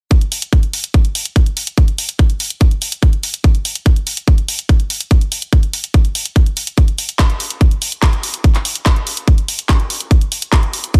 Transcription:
0.11 kick loud
0.11 closed hi-hat medium
0.21 closed hi-hat soft
0.32 open hi-hat loud
0.42 closed hi-hat medium
0.53 kick loud
0.53 closed hi-hat medium
0.63 closed hi-hat soft
0.73 open hi-hat medium
0.84 closed hi-hat medium
0.94 kick loud
0.94 closed hi-hat medium
1.05 closed hi-hat soft
1.15 open hi-hat loud
1.25 closed hi-hat medium
1.36 kick loud
1.36 closed hi-hat medium
1.46 closed hi-hat soft
1.57 open hi-hat medium
1.67 closed hi-hat medium
1.78 kick loud
1.78 closed hi-hat medium
1.88 closed hi-hat soft
1.98 open hi-hat loud
2.09 closed hi-hat medium
2.19 kick loud
2.19 closed hi-hat medium
2.30 closed hi-hat soft
2.40 open hi-hat medium
2.50 closed hi-hat medium
2.61 kick loud
2.61 closed hi-hat medium
2.71 closed hi-hat soft
2.82 open hi-hat loud
2.92 closed hi-hat medium
3.03 kick loud
3.03 closed hi-hat medium
3.13 closed hi-hat soft
3.23 open hi-hat medium
3.34 closed hi-hat medium
3.44 kick loud
3.44 closed hi-hat medium
3.55 closed hi-hat soft
3.65 open hi-hat loud
3.75 closed hi-hat medium
3.86 kick loud
3.86 closed hi-hat medium
3.96 closed hi-hat soft
4.07 open hi-hat medium
4.17 closed hi-hat soft
4.28 kick loud
4.28 closed hi-hat soft
4.38 closed hi-hat soft
4.48 open hi-hat loud
4.59 closed hi-hat medium
4.69 kick loud
4.69 closed hi-hat soft
4.80 closed hi-hat soft
4.90 open hi-hat loud
5.01 closed hi-hat soft
5.11 kick loud
5.11 closed hi-hat soft
5.21 closed hi-hat soft
5.32 open hi-hat loud
5.42 closed hi-hat soft
5.53 kick loud
5.53 closed hi-hat medium
5.63 closed hi-hat soft
5.73 open hi-hat medium
5.84 closed hi-hat soft
5.94 kick loud
5.94 closed hi-hat soft
6.05 closed hi-hat soft
6.15 open hi-hat loud
6.25 closed hi-hat soft
6.36 kick loud
6.36 closed hi-hat soft
6.46 closed hi-hat soft
6.57 open hi-hat loud
6.67 closed hi-hat soft
6.78 kick loud
6.78 closed hi-hat soft
6.88 closed hi-hat soft
6.98 open hi-hat loud
7.09 closed hi-hat soft
7.19 kick loud
7.19 clap loud
7.19 closed hi-hat medium
7.30 closed hi-hat soft
7.40 open hi-hat medium
7.50 closed hi-hat medium
7.61 kick loud
7.61 closed hi-hat soft
7.71 closed hi-hat soft
7.82 open hi-hat loud
7.92 closed hi-hat medium
8.03 kick loud
8.03 clap loud
8.03 closed hi-hat medium
8.13 closed hi-hat soft
8.23 open hi-hat medium
8.34 closed hi-hat soft
8.44 kick loud
8.44 closed hi-hat soft
8.55 clap soft
8.55 closed hi-hat soft
8.65 open hi-hat loud
8.75 closed hi-hat medium
8.86 kick loud
8.86 clap loud
8.86 closed hi-hat medium
8.96 closed hi-hat soft
9.07 open hi-hat medium
9.17 closed hi-hat medium
9.28 kick loud
9.28 closed hi-hat medium
9.38 closed hi-hat soft
9.48 open hi-hat loud
9.59 closed hi-hat medium
9.69 kick loud
9.69 clap loud
9.69 closed hi-hat medium
9.80 closed hi-hat soft
9.90 open hi-hat medium
10.01 closed hi-hat medium
10.11 kick loud
10.11 closed hi-hat medium
10.21 closed hi-hat soft
10.32 open hi-hat loud
10.42 closed hi-hat medium
10.53 kick loud
10.53 clap loud
10.53 closed hi-hat medium
10.63 closed hi-hat soft
10.73 open hi-hat medium
10.84 closed hi-hat medium
10.94 kick loud
10.94 closed hi-hat medium

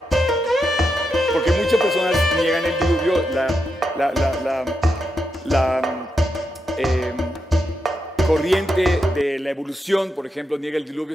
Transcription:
0.12 0.30 C5 medium
0.12 bombo rim soft
0.12 bombo low medium
0.12 cowbell medium
0.12 djembe slap soft
0.12 djembe tone medium
0.12 djembe bass medium
0.12 shekere medium
0.28 0.45 A#4 medium
0.28 cowbell soft
0.28 djembe slap medium
0.28 shekere soft
0.46 1.09 D5 medium
0.46 djembe slap soft
0.46 shekere soft
0.62 bombo rim soft
0.62 cowbell soft
0.62 djembe tone medium
0.79 bombo rim medium
0.79 bombo low medium
0.79 djembe bass medium
0.79 shekere medium
0.97 cowbell soft
1.13 1.29 C5 medium
1.13 cowbell soft
1.13 djembe tone medium
1.28 1.44 A#4 medium
1.28 djembe slap soft
1.28 shekere soft
1.45 2.13 C5 medium
1.45 bombo rim soft
1.45 bombo low medium
1.45 cowbell soft
1.45 djembe bass medium
1.45 shekere medium
1.65 djembe tone medium
1.81 bombo rim medium
1.81 cowbell medium
1.98 bombo rim soft
2.11 2.37 D5 medium
2.11 bombo rim soft
2.11 bombo low medium
2.11 cowbell medium
2.11 djembe slap soft
2.11 djembe tone medium
2.11 djembe bass medium
2.11 shekere soft
2.31 cowbell medium
2.31 djembe slap medium
2.31 shekere soft
2.38 2.42 C5 medium
2.46 2.66 D5 medium
2.46 djembe slap soft
2.46 shekere soft
2.64 3.32 C5 medium
2.64 bombo rim soft
2.64 cowbell soft
2.64 djembe tone medium
2.81 bombo rim medium
2.81 bombo low medium
2.81 djembe bass medium
2.81 shekere medium
2.99 cowbell soft
3.15 cowbell medium
3.15 djembe tone medium
3.32 djembe slap medium
3.32 shekere soft
3.48 bombo rim soft
3.48 bombo low medium
3.48 cowbell medium
3.48 djembe bass medium
3.48 shekere medium
3.66 djembe tone medium
3.82 bombo rim medium
3.82 cowbell medium
4.00 bombo rim soft
4.16 bombo rim soft
4.16 bombo low medium
4.16 cowbell medium
4.16 djembe slap soft
4.16 djembe tone medium
4.16 djembe bass medium
4.16 shekere soft
4.33 cowbell medium
4.33 djembe slap medium
4.33 shekere soft
4.50 djembe slap soft
4.50 shekere soft
4.67 bombo rim soft
4.67 cowbell medium
4.67 djembe tone medium
4.83 bombo rim medium
4.83 bombo low medium
4.83 djembe bass medium
4.83 shekere medium
5.01 cowbell soft
5.17 cowbell medium
5.17 djembe tone medium
5.34 djembe slap medium
5.34 shekere soft
5.50 bombo rim soft
5.50 bombo low medium
5.50 cowbell medium
5.50 djembe bass medium
5.50 shekere medium
5.68 djembe tone soft
5.83 bombo rim medium
5.83 cowbell medium
6.01 bombo rim soft
6.17 bombo rim soft
6.17 bombo low medium
6.17 cowbell medium
6.17 djembe tone medium
6.17 djembe bass medium
6.17 shekere medium
6.35 cowbell medium
6.35 djembe slap medium
6.35 shekere soft
6.51 bombo rim soft
6.68 bombo rim soft
6.68 cowbell medium
6.68 djembe tone medium
6.68 shekere soft
6.84 bombo rim medium
6.84 bombo low medium
6.84 djembe slap soft
6.84 djembe bass medium
6.84 shekere medium
7.02 cowbell soft
7.02 djembe slap soft
7.19 cowbell soft
7.19 djembe slap soft
7.19 djembe tone medium
7.35 bombo rim soft
7.35 djembe slap medium
7.51 bombo low medium
7.51 cowbell medium
7.51 djembe bass medium
7.51 shekere medium
7.69 djembe tone soft
7.86 bombo rim medium
7.86 cowbell medium
7.86 shekere soft
8.19 bombo rim soft
8.19 bombo low loud
8.19 cowbell medium
8.19 djembe slap soft
8.19 djembe tone loud
8.19 djembe tone medium
8.19 djembe bass medium
8.19 shekere medium
8.36 cowbell medium
8.36 djembe slap medium
8.36 shekere soft
8.52 djembe slap medium
8.52 djembe slap soft
8.52 shekere soft
8.69 bombo rim soft
8.69 cowbell medium
8.69 djembe slap medium
8.69 djembe tone medium
8.86 bombo rim loud
8.86 bombo low loud
8.86 djembe bass medium
8.86 shekere medium
9.03 cowbell soft
9.03 djembe tone loud

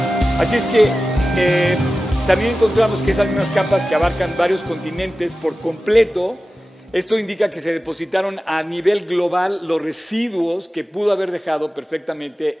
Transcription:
0.00 0.20 C3 medium
0.00 0.22 G3 medium
0.00 0.23 C4 medium
0.00 0.23 D#4 medium
0.00 0.24 G4 medium
0.00 0.86 F5 loud
0.21 1.47 C3 medium
0.21 0.49 C3 medium
0.21 1.48 G3 medium
0.21 1.49 C4 medium
0.21 1.50 D#4 medium
0.21 1.51 G4 medium
0.21 kick loud
0.21 closed hi-hat medium
0.21 tambourine medium
0.54 closed hi-hat medium
0.69 tambourine medium
0.84 1.40 C3 medium
0.84 1.19 D#5 medium
0.84 closed hi-hat medium
0.84 tambourine soft
1.00 tambourine soft
1.16 1.88 G5 medium
1.16 kick medium
1.16 snare medium
1.16 tambourine medium
1.33 snare medium
1.48 2.12 C3 medium
1.48 1.76 D#3 medium
1.48 2.12 G3 medium
1.48 2.13 C4 medium
1.48 2.14 D#4 medium
1.48 2.15 G4 medium
1.48 tambourine soft
1.63 mid tom medium
1.63 tambourine medium
1.79 1.93 C3 medium
1.79 mid tom medium
1.79 tambourine soft
1.95 floor tom medium
1.95 tambourine soft
2.11 3.39 C3 medium
2.11 2.40 C3 medium
2.11 3.40 G3 medium
2.11 3.41 C4 medium
2.11 3.41 D#4 medium
2.11 kick loud
2.11 closed hi-hat medium
2.11 tambourine medium
2.15 3.42 G4 medium
2.44 closed hi-hat medium
2.59 tambourine medium
2.75 3.31 C3 medium
2.75 closed hi-hat medium
2.91 tambourine soft
3.07 3.57 D#5 medium
3.07 kick medium
3.07 snare loud
3.07 closed hi-hat medium
3.07 tambourine medium
3.38 4.02 C3 medium
3.38 3.66 D#3 medium
3.38 4.02 G3 medium
3.38 4.03 C4 medium
3.38 4.05 D#4 medium
3.38 closed hi-hat medium
3.42 4.05 G4 medium
3.53 3.71 G5 medium
3.53 tambourine medium
3.70 3.84 C3 medium
3.70 4.06 G#5 medium
3.70 closed hi-hat medium
3.70 tambourine soft
4.01 5.29 C3 medium
4.01 4.30 C3 medium
4.01 5.30 G3 medium
4.01 5.30 C4 medium
4.01 5.31 D#4 medium
4.01 4.99 G5 medium
4.01 kick loud
4.01 closed hi-hat medium
4.01 tambourine medium
4.06 5.32 G4 medium
4.35 closed hi-hat medium
4.49 tambourine medium
4.66 5.22 C3 medium
4.66 closed hi-hat medium
4.81 tambourine soft
4.96 kick medium
4.96 snare medium
4.96 closed hi-hat medium
4.96 tambourine medium
5.29 5.92 C3 medium
5.29 5.57 D#3 medium
5.29 5.93 G3 medium
5.29 5.94 C4 medium
5.29 5.95 D#4 medium
5.29 5.96 G4 medium
5.29 closed hi-hat medium
5.44 tambourine medium
5.60 5.74 C3 medium
5.60 closed hi-hat medium
5.60 tambourine soft
5.92 7.19 C3 medium
5.92 6.21 C3 medium
5.92 7.21 G3 medium
5.92 7.21 C4 medium
5.92 7.22 D#4 loud
5.92 kick loud
5.92 closed hi-hat medium
5.92 tambourine medium
5.96 7.23 G4 medium
6.26 closed hi-hat medium
6.40 tambourine medium
6.56 7.12 C3 medium
6.56 closed hi-hat medium
6.72 tambourine soft
6.87 7.33 D#5 medium
6.87 kick medium
6.87 snare medium
6.87 closed hi-hat medium
6.87 tambourine medium
7.19 7.83 C3 medium
7.19 7.47 D#3 medium
7.19 7.84 G3 medium
7.19 7.85 C4 medium
7.19 7.85 D#4 medium
7.19 closed hi-hat medium
7.23 7.86 G4 medium
7.35 7.51 G5 medium
7.35 tambourine medium
7.51 7.65 C3 medium
7.51 7.88 G5 medium
7.51 closed hi-hat medium
7.51 tambourine soft
7.82 9.08 C3 medium
7.82 8.11 C3 medium
7.82 9.09 G3 medium
7.82 9.09 C4 medium
7.82 9.10 D#4 medium
7.82 kick loud
7.82 closed hi-hat medium
7.82 tambourine medium
7.86 9.10 G4 loud
7.86 9.43 C6 loud
8.15 closed hi-hat medium
8.15 tambourine soft
8.30 tambourine medium
8.46 9.03 C3 medium
8.46 closed hi-hat medium
8.63 tambourine soft
8.78 kick medium
8.78 snare soft
8.78 tambourine medium
8.94 snare medium
8.94 tambourine soft
9.09 9.71 C3 medium
9.09 9.38 D#3 medium
9.09 9.72 G3 medium
9.09 9.72 C4 medium
9.09 9.73 D#4 medium
9.09 9.73 G4 medium
9.09 high tom medium
9.25 mid tom medium
9.25 tambourine medium
9.41 9.55 C3 medium
9.41 mid tom medium
9.57 floor tom medium
9.57 tambourine soft

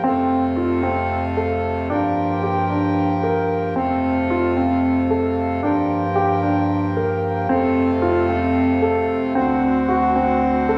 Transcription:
0.03 1.86 F2 medium
0.03 1.89 C3 medium
0.03 1.89 A3 medium
0.03 0.43 C4 medium
0.03 1.89 F4 medium
0.57 0.76 F4 medium
0.83 1.22 C4 medium
1.37 1.76 A4 medium
1.90 3.73 G2 medium
1.90 3.75 F3 medium
1.90 3.75 A#3 medium
1.90 2.29 D4 medium
1.90 3.75 G4 medium
2.43 2.63 G4 medium
2.70 3.09 D4 medium
3.23 3.62 A#4 medium
3.76 5.59 F2 medium
3.76 5.61 C3 medium
3.76 5.61 A3 medium
3.76 4.15 C4 medium
3.76 5.61 F4 medium
4.30 4.50 F4 medium
4.57 4.96 C4 medium
5.10 5.49 A4 medium
5.62 7.45 G2 medium
5.62 7.48 F3 medium
5.62 7.47 A#3 medium
5.62 6.02 D4 medium
5.62 7.48 G4 medium
6.16 6.35 G4 medium
6.43 6.82 D4 medium
6.97 7.36 A#4 medium
7.49 9.17 F2 loud
7.49 9.34 C3 medium
7.49 9.34 A3 medium
7.49 7.88 C4 medium
7.49 9.34 F4 medium
8.02 8.22 F4 medium
8.29 8.68 C4 medium
8.82 9.21 A4 medium
9.34 10.77 D2 medium
9.34 10.77 D3 medium
9.34 9.75 C4 medium
9.34 10.77 C4 medium
9.34 10.77 F#4 medium
9.88 10.08 F#4 medium
10.16 10.55 C4 medium
10.69 10.77 A4 medium

